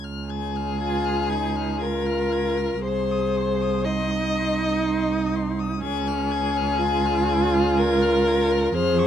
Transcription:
0.00 2.80 C#2 medium
0.00 0.31 F6 soft
0.28 1.83 G#4 medium
0.28 0.57 G#6 soft
0.56 0.80 F6 soft
0.79 1.30 F4 medium
0.79 1.06 G#6 soft
1.05 1.31 F6 soft
1.29 1.80 D#4 medium
1.29 1.57 G#6 soft
1.56 1.79 F6 soft
1.79 2.82 F4 medium
1.79 2.83 A#4 medium
1.79 2.07 G#6 soft
2.06 2.33 F6 soft
2.32 2.59 G#6 soft
2.57 2.83 F6 soft
2.83 5.84 C2 medium
2.83 3.86 G#4 medium
2.83 3.86 C5 medium
2.83 3.13 C6 medium
3.11 3.38 D#6 soft
3.36 3.63 C6 soft
3.61 3.85 D#6 soft
3.85 5.81 D#4 medium
3.85 5.34 D#5 medium
3.85 4.12 C6 soft
4.11 4.39 D#6 soft
4.37 4.63 C6 soft
4.61 4.86 D#6 soft
4.86 5.13 C6 medium
5.12 5.36 D#6 soft
5.35 5.61 C6 soft
5.59 5.82 D#6 soft
5.81 8.75 C#2 medium
5.81 6.80 C#4 medium
5.81 7.79 G#4 medium
5.81 6.09 G#6 medium
6.07 6.33 F6 medium
6.31 6.58 G#6 medium
6.56 6.79 F6 medium
6.79 8.75 F4 medium
6.79 7.07 G#6 medium
7.05 7.30 F6 medium
7.29 7.56 G#6 medium
7.54 7.78 F6 medium
7.77 8.76 A#4 loud
7.77 8.03 G#6 medium
8.01 8.29 F6 medium
8.28 8.53 G#6 medium
8.51 8.73 F6 medium
8.73 9.06 F2 medium
8.73 9.06 G#4 medium
8.73 9.06 C5 loud
8.73 9.00 F6 medium
8.98 9.06 C#6 medium

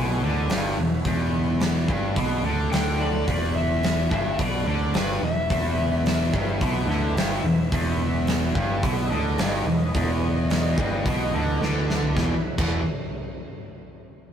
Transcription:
0.00 0.20 B1 loud
0.00 0.22 B2 loud
0.00 1.03 G#3 medium
0.00 1.03 B3 medium
0.00 1.03 E4 medium
0.00 0.74 G#5 medium
0.22 0.48 D2 medium
0.22 0.49 D3 loud
0.49 0.75 G1 medium
0.49 0.77 G2 medium
0.49 snare loud
0.49 open hi-hat medium
0.77 1.03 E1 medium
0.77 1.01 E2 medium
1.05 1.84 E1 medium
1.05 1.88 E2 loud
1.05 3.26 G#3 medium
1.05 3.26 B3 medium
1.05 3.26 E4 medium
1.05 kick loud
1.05 open hi-hat medium
1.60 snare loud
1.60 open hi-hat soft
1.88 2.14 G1 medium
1.88 2.16 G2 medium
1.88 kick loud
2.16 2.42 B1 medium
2.16 2.43 B2 loud
2.16 kick loud
2.16 open hi-hat medium
2.44 2.70 D2 medium
2.44 2.70 D3 loud
2.72 3.24 D2 medium
2.72 3.26 D3 medium
2.72 3.00 G5 medium
2.72 snare loud
2.72 open hi-hat medium
3.00 3.55 D5 medium
3.27 4.07 E1 medium
3.27 4.10 E2 loud
3.27 3.47 A3 medium
3.27 3.47 C4 medium
3.27 3.47 F4 medium
3.27 kick medium
3.27 open hi-hat medium
3.46 5.48 G#3 medium
3.46 5.48 B3 medium
3.46 5.48 E4 medium
3.55 4.11 E5 medium
3.83 snare loud
3.83 open hi-hat medium
4.11 4.37 G1 medium
4.11 4.38 G2 medium
4.11 4.40 E5 medium
4.11 kick loud
4.39 4.65 B1 medium
4.39 4.66 B2 medium
4.39 4.96 D5 medium
4.39 kick loud
4.39 open hi-hat medium
4.66 4.92 D2 medium
4.66 4.94 D3 loud
4.94 5.20 G1 medium
4.94 5.21 G2 medium
4.94 5.23 B4 medium
4.94 snare loud
4.94 open hi-hat medium
5.21 5.47 E1 medium
5.21 5.45 E2 medium
5.21 9.11 E5 medium
5.50 6.29 E1 medium
5.50 6.33 E2 loud
5.50 5.68 F3 medium
5.50 5.68 A3 medium
5.50 5.68 C4 medium
5.50 kick loud
5.50 open hi-hat medium
5.67 7.69 E3 medium
5.67 7.70 G#3 medium
5.67 7.70 B3 medium
6.06 snare loud
6.06 open hi-hat medium
6.33 6.59 G1 loud
6.33 6.60 G2 medium
6.33 kick loud
6.61 6.86 B1 medium
6.61 6.88 B2 loud
6.61 kick loud
6.61 open hi-hat medium
6.87 7.13 D2 medium
6.87 7.16 D3 loud
6.87 snare soft
7.15 7.41 G1 medium
7.15 7.44 G2 loud
7.15 snare loud
7.15 open hi-hat medium
7.42 7.69 E1 medium
7.42 7.67 E2 medium
7.72 8.51 E1 medium
7.72 8.55 E2 loud
7.72 9.93 G#3 medium
7.72 9.92 B3 medium
7.72 9.92 E4 medium
7.72 kick loud
7.72 open hi-hat medium
8.27 snare loud
8.27 open hi-hat medium
8.55 8.81 G1 loud
8.55 8.82 G2 loud
8.55 kick loud
8.83 9.09 B1 medium
8.83 9.10 B2 loud
8.83 kick loud
8.83 open hi-hat medium
9.11 9.37 D2 medium
9.11 9.38 D3 loud
9.11 11.58 D#5 medium
9.38 9.64 G1 medium
9.38 9.66 G2 medium
9.38 snare loud
9.38 open hi-hat medium
9.65 9.92 E1 medium
9.65 9.89 E2 medium
9.95 10.74 E1 medium
9.95 10.77 E2 loud
9.95 12.15 E3 medium
9.95 12.15 G#3 medium
9.95 12.15 B3 medium
9.95 kick loud
9.95 open hi-hat medium
10.50 snare loud
10.50 open hi-hat medium
10.78 11.04 G1 loud
10.78 11.05 G2 loud
10.78 kick loud
11.05 11.31 B1 medium
11.05 11.33 B2 loud
11.05 kick loud
11.05 open hi-hat medium
11.33 11.59 D2 medium
11.33 11.61 D3 loud
11.61 12.13 D2 medium
11.61 12.16 D3 loud
11.61 snare medium
11.90 snare medium
12.03 floor tom medium
12.16 12.32 E1 medium
12.16 12.33 E2 medium
12.16 12.34 B2 medium
12.16 12.34 E3 loud
12.16 12.55 G#3 medium
12.16 12.55 E4 medium
12.16 12.55 B4 medium
12.16 kick loud
12.16 snare medium
12.58 12.84 E1 medium
12.58 12.80 E2 medium
12.58 12.81 B2 medium
12.58 12.81 E3 loud
12.58 kick loud
12.58 crash medium

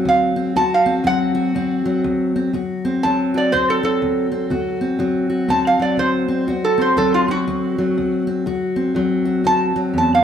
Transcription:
0.00 1.03 F#3 medium
0.00 0.36 C4 medium
0.00 0.56 F#4 medium
0.05 0.51 D2 medium
0.05 0.55 F5 medium
0.36 0.59 C4 medium
0.56 1.01 D2 medium
0.56 1.33 F#4 medium
0.56 0.72 A5 medium
0.74 1.05 F5 medium
0.86 1.54 C4 medium
1.04 1.50 D2 medium
1.04 1.84 F#3 medium
1.04 2.01 F#5 loud
1.35 2.50 F#4 medium
1.55 2.00 D2 medium
1.55 2.34 C4 medium
1.85 3.04 F#3 medium
2.04 2.49 D2 medium
2.36 2.51 C4 medium
2.53 2.99 D2 medium
2.53 3.34 F#4 medium
2.85 3.53 C4 medium
3.03 3.49 D2 medium
3.03 3.83 F#3 medium
3.03 3.35 A5 medium
3.34 4.51 F#4 medium
3.34 3.52 D5 medium
3.52 3.98 D2 medium
3.52 4.31 C4 medium
3.52 3.68 C5 medium
3.70 3.83 A4 medium
3.83 4.99 F#3 medium
3.83 4.80 A4 medium
4.02 4.47 D2 medium
4.32 4.53 C4 medium
4.50 4.96 D2 medium
4.50 5.29 F#4 medium
4.81 5.48 C4 medium
4.99 5.45 D2 medium
4.99 5.79 F#3 medium
5.30 6.47 F#4 medium
5.48 5.94 D2 medium
5.48 6.28 C4 medium
5.48 5.66 A5 medium
5.67 5.82 F5 medium
5.79 6.97 F#3 medium
5.79 5.98 D5 medium
5.97 6.43 D2 medium
5.97 6.63 C5 medium
6.28 6.50 C4 medium
6.47 6.93 D2 medium
6.47 8.43 F#4 medium
6.64 6.80 A4 medium
6.78 7.28 C4 medium
6.78 6.97 C5 medium
6.96 7.43 D2 medium
6.96 7.77 F#3 medium
6.96 7.13 A4 medium
7.14 7.30 F4 medium
7.28 7.47 C4 medium
7.28 8.27 F#4 medium
7.47 7.93 D2 medium
7.47 8.26 C4 medium
7.78 8.95 F#3 medium
7.98 8.43 D2 medium
8.27 8.44 C4 medium
8.46 8.92 D2 medium
8.46 9.24 F#4 medium
8.76 9.43 C4 medium
8.95 9.41 D2 medium
8.95 9.75 F#3 medium
9.25 10.23 F#4 medium
9.44 9.90 D2 medium
9.44 10.23 C4 medium
9.44 9.78 A5 loud
9.76 10.23 F#3 medium
9.93 10.23 E2 medium
9.98 10.12 A5 medium
10.15 10.23 F5 medium

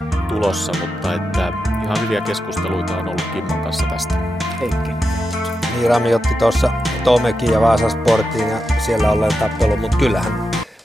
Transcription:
0.00 0.10 D#2 medium
0.00 0.18 A#3 soft
0.00 0.19 D4 medium
0.00 0.12 G4 medium
0.12 1.00 F2 medium
0.12 2.55 D#3 medium
0.12 1.34 F4 medium
0.12 kick loud
0.12 closed hi-hat medium
0.43 1.04 A3 medium
0.43 closed hi-hat soft
0.73 3.18 C4 medium
0.73 snare medium
0.73 closed hi-hat medium
1.04 1.62 G2 medium
1.04 1.64 A3 medium
1.04 closed hi-hat soft
1.34 1.95 F4 medium
1.34 kick medium
1.34 closed hi-hat medium
1.64 2.53 A2 medium
1.64 2.25 A3 medium
1.64 kick medium
1.64 closed hi-hat soft
1.95 2.57 F4 medium
1.95 snare loud
1.95 closed hi-hat medium
2.25 2.87 A3 soft
2.25 closed hi-hat soft
2.56 3.45 F2 medium
2.56 5.01 D#3 medium
2.56 3.79 F4 medium
2.56 closed hi-hat medium
2.87 3.49 A3 medium
2.87 closed hi-hat soft
3.18 5.63 C4 medium
3.18 snare medium
3.18 closed hi-hat medium
3.49 4.07 D#2 medium
3.49 4.09 A3 soft
3.49 closed hi-hat soft
3.79 4.40 F4 medium
3.79 kick medium
3.79 closed hi-hat medium
4.10 4.68 F2 medium
4.10 4.71 A3 medium
4.10 kick medium
4.10 closed hi-hat soft
4.40 6.55 F4 medium
4.40 snare loud
4.40 closed hi-hat medium
4.71 5.00 D#2 medium
4.71 5.01 A3 medium
4.71 kick medium
4.71 closed hi-hat soft
5.02 6.51 F2 loud
5.02 5.32 A3 medium
5.02 kick loud
5.02 closed hi-hat medium
5.02 crash medium
5.33 5.93 A3 medium
5.33 closed hi-hat soft
5.63 6.24 C4 medium
5.63 snare loud
5.63 closed hi-hat medium
5.63 tambourine medium
5.94 7.16 A3 medium
5.94 closed hi-hat soft
6.24 6.85 C4 medium
6.24 kick medium
6.24 closed hi-hat medium
6.55 7.43 C2 medium
6.55 7.53 F4 medium
6.55 kick medium
6.55 closed hi-hat medium
6.85 7.53 C4 medium
6.85 snare loud
6.85 closed hi-hat medium
6.85 tambourine medium
7.16 7.53 A3 medium
7.16 closed hi-hat medium
7.46 8.96 D#2 medium
7.46 9.92 D#3 medium
7.46 closed hi-hat medium
7.78 8.39 A#3 medium
7.78 closed hi-hat soft
8.08 8.68 D4 medium
8.08 snare loud
8.08 closed hi-hat medium
8.08 tambourine medium
8.39 9.61 A#3 medium
8.39 closed hi-hat soft
8.69 9.30 D4 medium
8.69 kick medium
8.69 closed hi-hat medium
8.99 9.58 D#2 medium
8.99 9.98 G4 medium
8.99 kick medium
8.99 closed hi-hat medium
9.30 9.98 D4 medium
9.30 snare loud
9.30 closed hi-hat medium
9.30 tambourine medium
9.61 9.90 A1 medium
9.61 10.23 A#3 medium
9.61 kick medium
9.61 closed hi-hat medium
9.92 10.63 A#1 loud
9.92 10.63 F3 medium
9.92 kick loud
9.92 closed hi-hat medium
10.23 10.63 A#3 medium
10.23 closed hi-hat medium
10.53 10.63 C4 medium
10.53 snare medium
10.53 closed hi-hat medium
10.53 tambourine medium

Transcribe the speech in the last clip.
tulossa, mutta että ihan hyviä keskusteluita on ollut Kimmon kanssa tästä. Heikki. Niin Rami otti tuossa Tomekin ja Vaasan Sportiin ja siellä olleen tappelu, mutta kyllähän